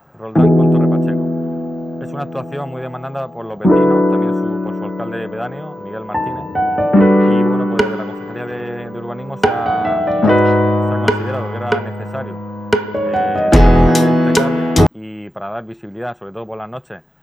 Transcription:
0.35 grand piano E3 B3 D#4
0.41 grand piano F#4 G#4
3.64 grand piano F#3 D4 E4
3.70 grand piano A4 B4
6.14 grand piano A5
6.55 grand piano F#5
6.78 grand piano D5
6.93 grand piano G3 D4 F#4
6.99 grand piano A4 B4
7.79 cross-stick
9.44 grand piano G5, cross-stick
9.66 grand piano F#5
9.85 grand piano E5
10.07 grand piano D5
10.22 grand piano G#2 G#3 D#4
10.27 grand piano F#4 B4
11.08 cross-stick
11.72 cross-stick
12.73 cross-stick
12.94 grand piano C#5
13.13 grand piano F#5
13.35 grand piano D#5
13.52 analog synth bass E1, grand piano E3 B3 D#4 F#4 G#4, kick, closed hi-hat
13.95 closed hi-hat
14.35 cross-stick, closed hi-hat
14.76 analog synth bass F#1, grand piano E3 B3 D#4 F#4 G#4, closed hi-hat

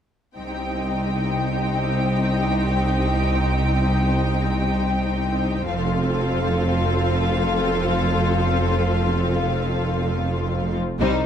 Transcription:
0.37 double bass section C2, cello section C2, viola section C4 D#4, violin section G4 G5
5.67 double bass section F1, cello section F2, viola section C4 F4, violin section A4 F5
11.00 double bass section C2, cello section C3, viola section G3, french horn section G3 D#4, violin section D#4 C5

